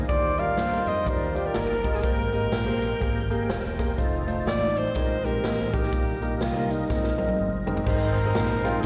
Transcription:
0.09 D#2 D#3 G3 D#4 F4 C5 D5, kick, closed hi-hat
0.38 G3 D#4 F4 A#4 D5 F5, closed hi-hat
0.57 G2 C5, snare, closed hi-hat
0.72 G3 D#4 F4 A#4
0.86 F2 D#5, closed hi-hat
1.06 D#2 G3 D#4 F4 A#4 C5 D5, kick, closed hi-hat
1.34 G3 D#4 F4 G4 D5, closed hi-hat
1.46 A#4
1.54 G1 A#4, snare, closed hi-hat
1.84 G3 D#4 F4 A#4 D#5, kick, closed hi-hat
1.94 G#4, snare
2.03 G#1 G#2 G#3 A#3 C4 G4 G#4 A4 A#4 C5 G5, kick, closed hi-hat
2.10 A#4
2.32 A#3 G4 G#4 D#5, closed hi-hat
2.52 A#1, snare, closed hi-hat
2.66 A#3 G4 G#4 C5
2.82 closed hi-hat
3.00 G#1 A#3 G4 G#4 A#4, kick, closed hi-hat
3.30 A#3 G4 G#4 A#4, closed hi-hat
3.49 E1, snare, closed hi-hat
3.79 A#3 G4 G#4 A#4, kick, snare, closed hi-hat
3.97 F1 F3 A3 C4 D#4 F4 A4 C5, kick, closed hi-hat
4.26 A3 D#4 F4 C5, closed hi-hat
4.46 A1 D5, snare, closed hi-hat
4.62 A3 D#4 F4 D5
4.76 C5, closed hi-hat
4.95 A#1 A#2 G#3 C4 D#4 G#4 A#4, kick, closed hi-hat
5.01 A#4
5.24 G#3 C4 D#4 G4 A#4, closed hi-hat
5.44 A1, snare, closed hi-hat
5.73 G#3 C4 D#4 G4 A#4, kick, closed hi-hat
5.83 snare
5.92 A#1 A#2 G3 A#3 D#4 A#4, kick, closed hi-hat
6.21 G3 A#3 D#4 A#4, closed hi-hat
6.36 G4
6.41 C2 F4, snare, closed hi-hat
6.55 G3 A#3 D#4 A#4
6.70 D#4, closed hi-hat
6.88 A#1 A#2 G#3 C4 D#4 A#4, kick, snare
7.04 snare
7.17 G#3 C4 D#4 A#4, high tom
7.28 high tom
7.39 G1
7.66 G#3 C4 D#4 A#4, floor tom
7.77 floor tom
7.86 G#1 G#2 G#3 C4 D#4 A#4 C5, kick, crash
8.15 closed hi-hat
8.25 G#3 C4 D#4 D#5
8.35 A#1, snare, closed hi-hat
8.64 G#3 C4 D#4 F4, closed hi-hat
8.81 G#4

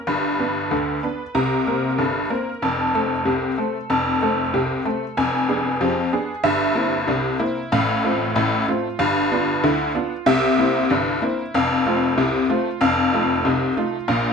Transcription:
0.07 G1 G2 B5
0.40 B3 D4 B4
0.71 D2 D3 A4
1.03 B3 D4 B4
1.35 C2 C3 A#5
1.67 A#3 C4 A#4
1.98 G1 G2 A4
2.30 A#3 C4 A#4
2.62 F1 F2 A5
2.95 A3 C4 A4
3.25 C2 C3 G4
3.58 A3 C4 A4
3.90 F1 F2 A5
4.22 A3 C4 A4
4.54 C2 C3 G4
4.85 A3 C4 A4
5.17 F1 F2 G#5
5.49 B3 D4 G#4
5.81 F2 F3 G4
6.13 B3 D4 G#4
6.44 G1 G2 E5
6.75 A#3 C4 E4
7.07 C2 C3 D4
7.40 A#3 C4 E4
7.72 A1 A2 F5
8.04 A3 C4 F4
8.36 A1 A2 E4
8.68 A3 C4 F4
8.99 G1 G2 F5
9.32 B3 D4 F4
9.64 D2 D3 E4
9.95 B3 D4 F4
10.26 C2 C3 E5
10.59 A#3 C4 E4
10.90 G1 G2 D4
11.22 A#3 C4 E4
11.54 F1 F2 F5
11.86 A3 C4 F4
12.18 C2 C3 E4
12.49 A3 C4 F4
12.81 F1 F2 F5
13.13 A3 D#4 F4
13.45 C2 C3 D#4
13.77 A3 D#4 F4
14.08 A#1 A#2 F5

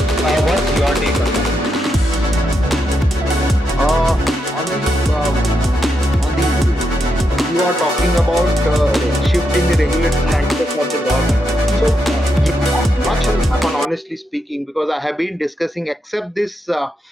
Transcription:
Already playing: C#2 E3 G#3 D4 F#4, riser
0.00 B3 D4 E4 F#4 G#4 D5 F#5
0.10 snare
0.19 D5, snare, closed hi-hat
0.29 snare
0.36 G#3 B3 D4 E4 F#4 G#4 D5 F#5, kick, snare, closed hi-hat
0.40 F#4
0.49 snare
0.55 E1 G#3 B3 D4 E4 F#4 G#4 D5 F#5, snare, closed hi-hat
0.59 F#4
0.68 snare
0.75 G#3 B3 D4 F#4 G#4 D5 F#5, kick, snare, closed hi-hat
0.79 F#4
0.88 snare
0.94 G#3 B3 D4 E4 F#4 G#4 D5 F#5, snare, closed hi-hat
0.98 F#4
1.07 C#2, snare
1.14 G#3 B3 D4 E4 F#4 G#4 D5 F#5, kick, snare, closed hi-hat
1.18 F#4
1.27 snare
1.33 A1 G#3 B3 D4 E4 F#4 G#4 D5 F#5, snare, closed hi-hat
1.37 F#4
1.46 snare
1.66 snare
1.75 snare
1.85 snare
1.94 A1 C#3 A3 B3 E4 F#4 A4 C#5 F#5, kick, closed hi-hat, crash, impact
2.05 B4
2.13 F#4, closed hi-hat
2.24 C#5
2.33 F#4, closed hi-hat
2.44 E5
2.52 F#4, kick, closed hi-hat
2.63 C#2 B4
2.72 C#2 F#4, snare, closed hi-hat
2.83 B4
2.91 F#4, closed hi-hat
3.02 C#5, kick
3.11 F#4, closed hi-hat
3.21 E5
3.30 B3 E4 F#4 A4 C#5 F#5, open hi-hat
3.41 F#5
3.50 B3 E4 F#4 A4 C#5 F#5, kick, closed hi-hat
3.60 B4
3.69 E1 F#4, closed hi-hat
3.80 C#5
3.89 F#4, closed hi-hat
3.99 E5
4.08 F#4, kick, closed hi-hat
4.19 C#2 B4
4.28 F#4, snare, closed hi-hat
4.38 B4
4.47 F#4, closed hi-hat
4.58 C#5
4.67 F#4, closed hi-hat
4.77 E5
4.86 C#2 B3 E4 F#4 A4 C#5 F#5, open hi-hat
4.97 F#5
5.05 A1 B3 E4 F#4 A4 C#5 F#5, kick, closed hi-hat
5.16 B4
5.25 F#4, closed hi-hat
5.36 C#5
5.44 F#4, closed hi-hat
5.55 E5
5.64 F#4, kick, closed hi-hat
5.75 C#2 B4
5.84 C#2 F#4, snare, closed hi-hat
5.94 B4
6.03 F#4, closed hi-hat
6.14 C#5, kick
6.23 F#4, closed hi-hat
6.33 E5
6.42 B3 E4 F#4 A4 C#5 F#5, open hi-hat
6.52 F#5
6.61 B3 E4 F#4 A4 C#5 F#5, kick, closed hi-hat
6.72 B4
6.81 E1 F#4, closed hi-hat
6.92 C#5
7.00 F#4, closed hi-hat
7.11 E5
7.20 F#4, kick, closed hi-hat
7.31 C#2 B4
7.39 F#4, snare, closed hi-hat
7.50 B4
7.59 B3 E4 A4 B4 C#5 F#5, closed hi-hat
7.70 F#4
7.79 A4, closed hi-hat
7.89 B3 F#4 A4 D5 F#5
7.98 A1 D4 D5, open hi-hat
8.09 A4
8.17 A1 B3 F#4 A4 D5 F#5, kick, closed hi-hat
8.28 B4
8.37 F#4 D5, closed hi-hat
8.48 D5
8.57 F#4, closed hi-hat
8.67 D5 F#5
8.76 F#4, kick, closed hi-hat
8.87 C#2 B4
8.95 C#2 F#4 C#5, snare, closed hi-hat
9.06 B4
9.15 F#4, closed hi-hat
9.25 D5, kick
9.34 F#4, closed hi-hat
9.45 F#4
9.54 B3 F#4 A4 B4 D5 F#5, open hi-hat
9.64 A5
9.73 B3 F#4 F#5, kick, closed hi-hat
9.84 B4
9.93 E1 F#4, closed hi-hat
10.03 D5
10.12 F#4, closed hi-hat
10.23 F#5
10.32 F#4, kick, closed hi-hat
10.42 C#2 B4 D5
10.51 F#4, snare, closed hi-hat
10.62 B4
10.71 F#4, closed hi-hat
10.81 D5
10.90 F#4, closed hi-hat
11.01 F#4
11.10 A1 E3 G#3 B3 D4 E4 F#4 G#4 D5 F#5, open hi-hat
11.20 F#5
11.29 A1 B3 F#4 D5 F#5, kick, closed hi-hat
11.40 B4
11.48 F#4 D5, closed hi-hat
11.59 D5
11.68 F#4, closed hi-hat
11.79 D5 E5
11.87 F#4, kick, closed hi-hat
11.98 C#2 B4
12.07 C#2 F#4 C#5, snare, closed hi-hat
12.18 B4
12.27 F#4, closed hi-hat
12.37 D5, kick
12.46 F#4, closed hi-hat
12.57 F#4
12.65 B3 E4 F#4 G#4 B4 D5 F#5, open hi-hat
12.76 F#5
12.85 B3 F#4 F#5, kick, closed hi-hat
12.96 B4
13.04 E1 F#4, closed hi-hat
13.15 D5
13.24 F#4, closed hi-hat
13.35 E5
13.43 F#4, kick, closed hi-hat
13.54 C#2 B4 D5
13.63 F#4, snare, closed hi-hat
13.73 B4

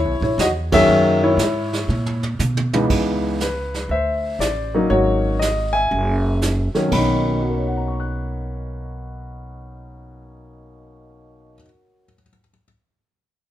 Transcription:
Already playing: E4 C#5
0.05 B1
0.21 A#1 E4 C#5, kick
0.38 E2 F#4 D#5, snare, hi-hat pedal
0.72 D#3 F#3 A#3 C#4 G#4 E5, kick, ride
0.88 F#2, brush sweep
1.24 E4 C#5
1.37 G#2, snare, hi-hat pedal
1.73 snare
1.89 A#2, mid tom
2.06 mid tom
2.23 mid tom
2.39 B2, hi-hat pedal, high tom
2.57 high tom
2.73 C#2 E3 G#3 B3 D#4, high tom
2.90 C#2, brush sweep, kick, crash
3.40 B4, snare, hi-hat pedal
3.74 snare
3.89 D2 C5 E5, brush sweep
4.39 A1 D5, snare, hi-hat pedal
4.74 F#3 A#3 C#4 D#4
4.90 G#1 F#4 C#5, brush sweep
5.39 D#5, snare, hi-hat pedal
5.73 E5 G#5
5.91 F#1, brush sweep
6.42 snare, hi-hat pedal
6.75 D#3 F#3 A#3 C#4, muted upright bass stroke, snare
6.86 B2 A#3
6.92 B1 C#4 B5, kick, crash
6.98 D#4
7.42 F#4
7.50 A#4
7.58 C#5
7.67 F#5
7.77 A#5
7.88 C#6
8.00 F#6

